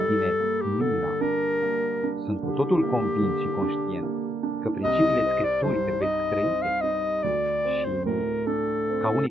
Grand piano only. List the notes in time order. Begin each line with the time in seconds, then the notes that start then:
0.00 G2
0.40 A#3
0.81 D3
1.21 D4
1.62 A#3
2.04 D4
2.43 D3
2.83 A#3
3.22 D3
3.62 D4
4.03 A#3
4.43 D4
4.84 C2
5.26 C4
5.65 G2
6.04 D#4
6.43 C4
6.84 D#4
7.24 D2
7.65 C4
8.06 A2
8.47 D4
8.90 C4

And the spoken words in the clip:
tine mila. Sunt cu totul convins și conștient că principiile Scripturii trebuie trăite și ca unii